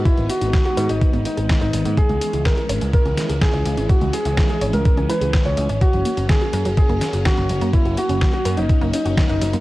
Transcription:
Already playing: D#3 G#3 B3
0.05 E4, kick, closed hi-hat
0.17 G#1 G#3, closed hi-hat
0.29 B3 F#4, closed hi-hat
0.41 G#1 D#4, closed hi-hat
0.53 kick, snare, closed hi-hat
0.65 F#4 G#4, closed hi-hat
0.77 G#2 B4, closed hi-hat
0.89 G#1 G#3 D#4, closed hi-hat
1.01 kick, closed hi-hat
1.13 G#1 B3, closed hi-hat
1.25 D#4, closed hi-hat
1.37 G#1 G#4, closed hi-hat
1.49 kick, snare, closed hi-hat
1.61 G#1 D#4 B4, closed hi-hat
1.73 G#1 G#3, closed hi-hat
1.85 G#2 B3, closed hi-hat
1.97 E3 C#4 G#4, kick, closed hi-hat
2.09 C#2 G#3, closed hi-hat
2.21 C#4, closed hi-hat
2.33 C#2 E4, closed hi-hat
2.45 A#4, kick, snare, closed hi-hat
2.57 G#4, closed hi-hat
2.69 G#1 C#5, closed hi-hat
2.81 C#2 G#3, closed hi-hat
2.93 A#4, kick, closed hi-hat
3.05 C#2 C#4, closed hi-hat
3.17 E4, snare, closed hi-hat
3.29 C#2 G#4, closed hi-hat
3.41 G#4, kick, snare, closed hi-hat
3.53 C#2 C#5, closed hi-hat
3.65 C#2 G#3, closed hi-hat
3.77 G#1 C#4, closed hi-hat
3.89 F#4, kick, closed hi-hat
4.01 C#2 G#3, closed hi-hat
4.13 C#4 G#4, closed hi-hat
4.25 C#2 E4, closed hi-hat
4.37 kick, snare, closed hi-hat
4.49 G#4, closed hi-hat
4.61 G#1 C#5, closed hi-hat
4.73 C#2 G#3 A#4, closed hi-hat
4.85 kick, closed hi-hat
4.97 C#2 C#4, closed hi-hat
5.09 E4 B4, closed hi-hat
5.21 C#2 G#4, closed hi-hat
5.33 kick, snare, closed hi-hat
5.45 C#2 C#5, closed hi-hat
5.57 C#2 G#3, closed hi-hat
5.69 G#1 C#4, closed hi-hat
5.81 F#3 A#3 F#4, kick, closed hi-hat
5.93 F#1 F#3, closed hi-hat
6.05 A#3, closed hi-hat
6.17 F#1 C#4, closed hi-hat
6.29 G#4, kick, snare, closed hi-hat
6.41 F#4, closed hi-hat
6.53 F#2 A#4, closed hi-hat
6.65 F#1 F#3, closed hi-hat
6.77 G#4, kick, closed hi-hat
6.89 F#1 A#3, closed hi-hat
7.01 C#4, snare, closed hi-hat
7.13 F#1 F#4, closed hi-hat
7.25 F#4, kick, snare, closed hi-hat
7.37 F#1 A#4, closed hi-hat
7.49 F#1 F#3, closed hi-hat
7.61 F#2 A#3, closed hi-hat
7.73 E4, kick, closed hi-hat
7.85 F#1 F#3, closed hi-hat
7.97 A#3 F#4, closed hi-hat
8.09 F#1 C#4, closed hi-hat
8.21 kick, snare, closed hi-hat
8.33 F#4, closed hi-hat
8.45 F#2 A#4, closed hi-hat
8.57 F#1 F#3 D#4, closed hi-hat
8.69 kick, closed hi-hat
8.81 F#1 A#3, closed hi-hat
8.93 C#4 D#4, closed hi-hat
9.06 F#1 F#4, closed hi-hat
9.17 kick, snare, closed hi-hat
9.29 F#1 D#4 A#4, closed hi-hat
9.41 F#1 F#3, closed hi-hat
9.53 F#2 A#3, closed hi-hat

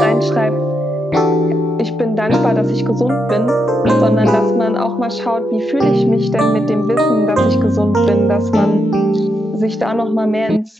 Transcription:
Already playing: D3 D4 E4 F4 C5
0.00 G4 D5
1.12 E3 D4 F#4 G4
1.17 A4
2.30 C3 G3 D4 D#4 F4
2.34 A#4
3.09 D5 F5
3.29 C5 D#5
3.48 A#4 D5
3.68 A4 C5
3.85 A#2 G#3 C#4 D#4
3.89 C5
4.24 G3 F4 G#4
4.28 B4
5.80 C3 D#3 G3 A#3 G4
6.39 D4 D5
6.97 D#4 D#5
7.36 G2 F3 A#3 C4 C5
7.95 A#3 A#4
8.53 E3 G3 A3 D4 A4
8.93 G3 G4
10.49 F3 G#3 D#4

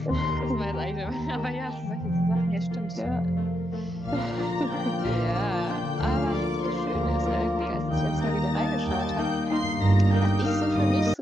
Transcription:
Already playing: D#3 A#3
0.00 G4 D#5
0.08 D#2 C6
0.39 A#3 G4 D#5 A#5
0.72 A#3 G4 D#5 G5
1.03 D#2 A#5
1.34 A#3 G4 D#5 A5
1.68 A#3 G4 D#5 G5
1.83 F3
1.87 A#3
1.92 F4
1.96 C5
2.01 F1 F2 G5
2.34 A#3 F4 A4 F5
2.53 A#4
2.71 A#3 F4
2.86 F3 D5
2.90 A3
2.95 F4
2.99 C5
3.03 F1 F2
3.19 C5
3.36 A3 F4 A#4
3.72 A3 F4
3.87 A#2 A4
3.91 A#3
3.96 F4
4.00 A#3 F4 D5
4.04 A#1 A#2 D3 F3 A#3 F4 D5 F5 F6
4.37 F3 D4 A#5 A#6
4.71 F3 D4 G5 G6
5.02 A#1 A#2 F5 F6
5.35 F3 D4 F5 F6
5.51 A5 A6
5.68 F3 D4 G5 G6
5.82 D3
5.86 A#3
5.91 F4
5.95 D3 A#4 F5
6.00 D2 F3 A#3 F4 D5 F6
6.31 F3 F4 D5 D6
6.63 F3 F4 C5 C6
6.94 D2 A#4 A#5
7.25 F3 F4
7.59 F3 F4
7.73 D#3
7.77 A#3
7.82 D#4
7.86 A#4
7.90 D#2 D#3 G3 A#3 D#4 D#5 G5 G6
8.22 A#3 D#4 A#5 A#6
8.55 A#3 D#4 A5 A6
8.86 D#2 G5 G6
9.00 A5 A6
9.16 A#3 D#4 G5 G6
9.50 A#3 D#4 C6 C7
9.62 G2
9.67 A#3
9.71 D#4
9.76 A#4
9.80 G1 G2 D#3 G3 A#3 D#4 D#5 A#5 A#6
10.11 A#3 D#4 G5 G6
10.44 A#3 D#4 F5 F6
10.73 G1 G2 D#5 D#6
11.05 A#3 D#4

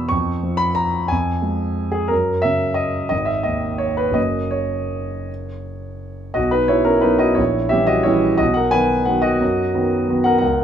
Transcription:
Already playing: E2 B2 B5 E6
0.09 F2 C#6
0.43 F3
0.57 B5
0.75 A#5
1.08 F2 G#5
1.42 G#3
1.92 G#4
2.08 F#2 A#4
2.42 C#3 E5
2.74 D#5
3.09 G#1 D#5
3.25 E5
3.43 D#2 D#5
3.78 C#5
3.97 B4
4.11 F#1 F#3 A#3 C#4 D#5
4.51 C#5
6.34 B1 F#4 D#5
6.51 D#4 B4
6.68 F#3 B3 E4 C#5
6.85 C#4 A#4
7.01 F#3 B3 D#4 B4
7.19 F#4 D#5
7.35 A#1 E4 C#5
7.69 E3 G3 C#4 G4 E5
7.87 F#4 D#5
8.03 E3 G3 C#4 E4 C#5
8.38 B1 F#4 D#5
8.54 A#4 F#5
8.71 D#3 F#3 B3 B4 G#5
9.05 D#3 F#3 B3 B4 F#5
9.22 F#4 D#5
9.41 F#2
9.74 D#3 F#3 B3
10.09 D#3 F#3 B3
10.24 A#4 F#5
10.38 C#2 A#4 F#5

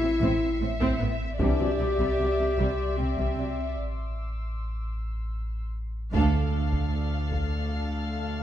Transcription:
Already playing: A1 E4 E5 C7 C#7
0.01 A2 C4
0.21 A1 A2 C4, taiko
0.60 A1 A2 C4
0.80 A2 C4, taiko
1.00 A1 A2 B3
1.39 C2 C3 E3 G3 D4 G4 D5 E5 C6 D6, taiko
1.60 C3 F#3
1.80 C2 C3 G3
1.98 C3 G3, taiko
2.19 C2 C3 F#3
2.39 C3 G3
2.57 C2 C3 G3, taiko
2.97 C2 C3 G3 C4 E6
3.17 C3 G3, taiko
3.37 C2 C3 F#3
3.77 A1
6.13 D2 D4 A4 F5 F6 A6 C7, taiko
6.72 taiko
7.32 taiko

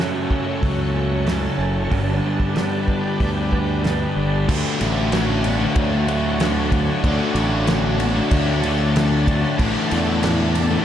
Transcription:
Already playing: F#2 C#3 F#4 A4 C#5 A5
0.00 C#3 F#3 A3 C#4
0.31 kick
0.61 C#2 F#2 C#3 F#3, kick, open hi-hat
0.94 F#3 A3 C#4
1.26 F#2 C#3 F#3 A3 C#4, snare, open hi-hat
1.58 F#1 F#3 A3 C#4
1.90 G1 G2 D3 G3 B3 D4 G4 B4 D5, kick, open hi-hat
2.23 G3 B3 D4
2.40 kick
2.53 G2 D3 G3 B3 D4, snare, open hi-hat
2.58 G3
2.88 kick
3.20 D2 G2 D3 G3, kick, open hi-hat
3.51 G3 B3 D4, kick
3.82 G2 D3 G3 B3, snare, open hi-hat
3.87 D4
4.15 G1 G3 B3 D4
4.46 D2 D3 F#3 A3 D4 F#4 C#5 D5 A5, kick, crash
4.80 A1 D3 A3 D4, snare, ride
5.11 D3 A3 D4, snare, ride
5.26 A3 D4
5.43 muted distorted electric guitar stroke, ride
5.59 A3 D4
5.76 D2, kick, ride
5.91 A3 D4
6.06 D3 A3 D4, ride
6.39 D3 A3 D4, snare, ride
6.55 A3 D4
6.71 D3 A3 D4, kick, ride
7.03 D2 D3 F#3 A3 D4, kick, ride
7.34 A1 D3 A3 D4, snare, ride
7.66 D3 A3 D4, snare, ride
7.83 A3 D4
7.99 muted distorted electric guitar stroke, ride
8.15 A3 D4
8.31 D2, kick, ride
8.46 A3 D4
8.62 D3 A3 D4, ride
8.94 D3 A3 D4, snare, ride
9.10 A3 D4
9.26 D3 A3 D4, kick, ride
9.57 A1 A2 D3 E3 A3 D4 E4 A4, kick, ride
9.89 E2 A2 E3 A3, snare, ride
10.21 A2 E3 A3, snare, ride
10.38 E3 A3
10.55 muted distorted electric guitar stroke, ride
10.70 E3 A3

